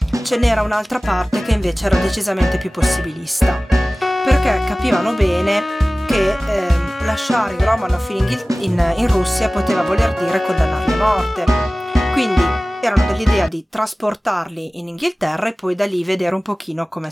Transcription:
0.01 analog synth bass A1, kick, closed hi-hat
0.13 snare
0.30 clean electric guitar E4 A#4 D#5, closed hi-hat
0.42 analog synth bass A#1, kick, open hi-hat
0.60 clean electric guitar E4 A#4 D#5, closed hi-hat
0.73 closed hi-hat
0.91 snare, closed hi-hat
1.02 analog synth bass A#1, clean electric guitar E4 A#4 D#5, closed hi-hat
1.21 closed hi-hat
1.33 clean electric guitar E4 A#4 E5, snare
1.51 kick
1.62 analog synth bass A1, closed hi-hat
1.80 analog synth bass A#1, closed hi-hat
1.92 analog synth bass B1, horn section A3 C#4 F#4 C#5, clean electric guitar A4 C#5 D#5, kick, snare, crash
2.39 analog synth bass B1, horn section A3 C#4 F#4 C#5, clean electric guitar A4 C#5 D#5, kick, snare
2.81 analog synth bass B1, horn section A3 C#4 F#4 C#5, clean electric guitar A4 C#5 D#5, kick, snare
3.40 analog synth bass B1, horn section A3 C#4 F#4 C#5, clean electric guitar A4 C#5 D#5, kick, snare
3.70 analog synth bass B1, horn section A3 C#4 F#4 C#5, clean electric guitar A4 C#5 D#5, kick, snare, crash
4.02 tenor saxophone F#4
4.31 analog synth bass B1, kick, closed hi-hat
4.49 closed hi-hat
4.61 closed hi-hat
4.79 analog synth bass C#2, closed hi-hat
4.91 tenor saxophone D#4, snare
5.09 closed hi-hat
5.21 analog synth bass D#2, tenor saxophone D#4, kick, closed hi-hat
5.39 closed hi-hat
5.50 clean electric guitar A4 C#5 D#5, closed hi-hat
5.68 clean electric guitar A4 C#5 D#5, closed hi-hat
5.80 analog synth bass C#2, kick, closed hi-hat
5.98 closed hi-hat
6.09 analog synth bass F#1, tenor saxophone C#4, clean electric guitar A4 C#5 D#5, snare
6.28 closed hi-hat
6.40 analog synth bass A1, tenor saxophone C#4, snare, closed hi-hat
6.58 closed hi-hat
6.70 analog synth bass B1, kick, closed hi-hat
6.87 closed hi-hat
7.00 analog synth bass D#2, clean electric guitar A4 C#5 D#5, closed hi-hat
7.18 closed hi-hat
7.29 tenor saxophone B3, snare
7.47 analog synth bass D#2, closed hi-hat
7.59 analog synth bass D#2, tenor saxophone A3, clean electric guitar A4 C#5 F#5, kick, closed hi-hat
7.77 tenor saxophone B3, closed hi-hat
7.89 analog synth bass C#2, kick, closed hi-hat
8.07 closed hi-hat
8.19 analog synth bass B2, clean electric guitar A4 C#5 D#5, kick, closed hi-hat
8.37 closed hi-hat
8.50 snare
8.67 analog synth bass A2, closed hi-hat
8.79 analog synth bass G#1, tenor saxophone F#4, kick, snare, closed hi-hat
8.97 analog synth bass A1, closed hi-hat
9.08 analog synth bass B1, horn section A3 C#4 F#4 C#5, kick, closed hi-hat
9.26 closed hi-hat
9.39 closed hi-hat
9.56 analog synth bass C#2, closed hi-hat
9.68 tenor saxophone D#4, snare
9.86 analog synth bass D#2, closed hi-hat
9.98 analog synth bass D#2, tenor saxophone D#4, kick, closed hi-hat
10.16 tenor saxophone F#4, closed hi-hat
10.28 clean electric guitar A4 C#5 D#5, closed hi-hat
10.44 clean electric guitar A4 C#5 D#5, closed hi-hat
10.57 analog synth bass C#2, kick, closed hi-hat
10.75 closed hi-hat
10.86 analog synth bass A1, clean electric guitar A4 C#5 D#5, tenor saxophone A4, snare
11.06 closed hi-hat
11.17 analog synth bass B1, snare, closed hi-hat
11.36 tenor saxophone F#4, closed hi-hat
11.47 analog synth bass C#2, horn section B3 D#4 G#4 D#5, clean electric guitar F#4 B4 D#5, tenor saxophone F#4, kick, snare, crash
11.94 analog synth bass C#2, horn section B3 D#4 G#4 D#5, clean electric guitar F#4 B4 D#5, kick, snare
12.36 analog synth bass C#2, horn section B3 D#4 G#4 D#5, clean electric guitar F#4 B4 F#5, kick, snare
12.95 analog synth bass C#2, horn section B3 D#4 G#4 D#5, clean electric guitar F#4 B4 D#5, kick, snare
13.26 analog synth bass C#2, horn section B3 D#4 G#4 D#5, clean electric guitar F#4 B4 D#5, kick, snare, crash

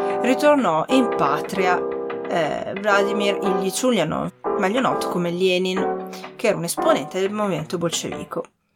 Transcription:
Already playing: grand piano F3 G3 B3 D4 G4
0.10 upright bass A#2
0.24 upright bass B2
0.44 upright bass C3
0.58 upright bass D3
0.77 upright bass G2
0.89 upright bass A#2, grand piano E3 G3 A#3 C4 G4
1.12 upright bass D3
1.25 upright bass E3
1.44 upright bass D3
1.55 upright bass C3, grand piano E3 G3 A#3 C4 G4
1.78 upright bass E2
1.91 upright bass G2
2.10 upright bass A#2
2.24 upright bass A2
2.44 upright bass C3
2.58 upright bass A#2
2.76 upright bass G2
2.89 grand piano E3 G3 A#3 C4 G4
3.44 grand piano F3 G3 B3 D4 G4
3.77 upright bass D3
4.24 upright bass B2
4.44 grand piano E3 G3 A3 C4 G4
4.78 upright bass E3
4.90 grand piano E3 G3 A3 C4 G4
5.25 upright bass C3
5.76 grand piano D3 F#3 A3 C4 F#4, upright bass F#3
6.24 upright bass D3
6.77 grand piano D3 F3 G3 B3 F4
7.26 upright bass A#2
7.44 upright bass G#2
7.58 upright bass A#2
7.92 upright bass C3
8.12 upright bass D3

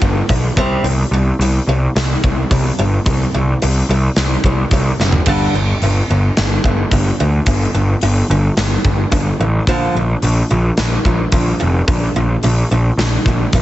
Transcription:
0.02 picked electric bass G1, steel-string acoustic guitar G2 D3, kick
0.29 picked electric bass B1, steel-string acoustic guitar G2 D3, kick, open hi-hat
0.56 picked electric bass C2, steel-string acoustic guitar C3 G3 C4, kick
0.83 picked electric bass C2, steel-string acoustic guitar C3 G3, open hi-hat
1.11 picked electric bass C2, steel-string acoustic guitar C3 G3
1.39 picked electric bass C2, steel-string acoustic guitar C3 G3, open hi-hat
1.67 picked electric bass C2, steel-string acoustic guitar C3 G3
1.95 picked electric bass C2, steel-string acoustic guitar C3 G3, snare, open hi-hat
2.24 picked electric bass C2, steel-string acoustic guitar C3 G3, kick
2.51 picked electric bass C2, steel-string acoustic guitar C3 G3, kick, open hi-hat
2.79 picked electric bass G1, steel-string acoustic guitar C3 G3
3.06 picked electric bass C2, steel-string acoustic guitar C3 G3, kick, open hi-hat
3.34 picked electric bass C2, steel-string acoustic guitar C3 G3
3.62 picked electric bass C2, steel-string acoustic guitar C3 G3, open hi-hat
3.89 picked electric bass C2, steel-string acoustic guitar C3 G3
4.16 picked electric bass C2, steel-string acoustic guitar C3 G3, snare, open hi-hat
4.44 picked electric bass C2, steel-string acoustic guitar C3 G3, kick
4.71 picked electric bass C2, steel-string acoustic guitar C3 G3, kick, open hi-hat
4.99 picked electric bass F#1, steel-string acoustic guitar C3 G3, snare
5.12 floor tom
5.26 picked electric bass G1, steel-string acoustic guitar G2 D3 G3, kick, open hi-hat, crash
5.53 picked electric bass G1, steel-string acoustic guitar G2 D3
5.82 picked electric bass G1, steel-string acoustic guitar G2 D3, open hi-hat
6.10 picked electric bass G1, steel-string acoustic guitar G2 D3
6.37 picked electric bass G1, steel-string acoustic guitar G2 D3, snare, open hi-hat
6.63 picked electric bass G1, steel-string acoustic guitar G2 D3, kick
6.91 picked electric bass G1, steel-string acoustic guitar G2 D3, kick, open hi-hat
7.20 picked electric bass D2, steel-string acoustic guitar G2 D3
7.46 picked electric bass G1, steel-string acoustic guitar G2 D3, kick, open hi-hat
7.74 picked electric bass G1, steel-string acoustic guitar G2 D3
8.01 picked electric bass G1, steel-string acoustic guitar G2 D3, open hi-hat
8.30 picked electric bass G1, steel-string acoustic guitar G2 D3
8.57 picked electric bass G1, steel-string acoustic guitar G2 D3, snare, open hi-hat
8.85 picked electric bass G1, steel-string acoustic guitar G2 D3, kick
9.11 picked electric bass G1, steel-string acoustic guitar G2 D3, kick, open hi-hat
9.40 picked electric bass A1, steel-string acoustic guitar G2 D3
9.67 picked electric bass A#1, steel-string acoustic guitar A#2 D3 F3, kick, open hi-hat
9.95 picked electric bass A#1, steel-string acoustic guitar A#2 D3
10.22 picked electric bass A#1, steel-string acoustic guitar A#2 D3, open hi-hat
10.50 picked electric bass A#1, steel-string acoustic guitar A#2 D3
10.77 picked electric bass A#1, steel-string acoustic guitar A#2 D3, snare, open hi-hat
11.05 picked electric bass A#1, steel-string acoustic guitar A#2 D3, kick
11.32 picked electric bass A#1, steel-string acoustic guitar A#2 D3, kick, open hi-hat
11.60 picked electric bass F1, steel-string acoustic guitar A#2 D3
11.87 picked electric bass A#1, steel-string acoustic guitar A#2 D3, kick, open hi-hat
12.16 picked electric bass A#1, steel-string acoustic guitar A#2 D3
12.43 picked electric bass A#1, steel-string acoustic guitar A#2 D3, open hi-hat
12.71 picked electric bass A#1, steel-string acoustic guitar A#2 D3
12.97 picked electric bass A#1, steel-string acoustic guitar A#2 D3, snare, open hi-hat
13.25 picked electric bass A#1, steel-string acoustic guitar A#2 D3, kick
13.53 picked electric bass A#1, steel-string acoustic guitar A#2 D3, kick, open hi-hat

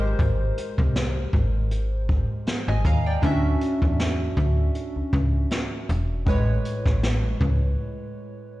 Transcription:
Already playing: fm bass G#1, synth keys G#3 G4 A#4 C5
0.19 fm bass G#1, kick, closed hi-hat
0.58 closed hi-hat
0.78 fm bass C2, kick
0.96 snare, closed hi-hat
1.33 fm bass G#1, kick
1.71 closed hi-hat
2.09 kick
2.47 snare, closed hi-hat
2.68 fm bass G#1, synth keys D#5 G#5
2.85 fm bass D#2, synth keys F5 A#5, kick, closed hi-hat
3.06 synth keys D5 G5
3.22 fm bass D2, synth keys C#4 D4 E4 E5, kick, closed hi-hat
3.31 synth keys F#4
3.61 closed hi-hat
3.82 fm bass E2, kick
3.99 snare, closed hi-hat
4.37 fm bass D2, kick
4.75 closed hi-hat
4.96 fm bass C#2
5.13 fm bass C#2, kick
5.50 snare, closed hi-hat
5.89 fm bass E1, closed hi-hat
6.26 fm bass A1, synth keys A2 G#3 B4 C#5, kick, closed hi-hat
6.65 closed hi-hat
6.86 fm bass A1, kick, cross-stick
7.03 snare, closed hi-hat
7.41 fm bass C#2, kick

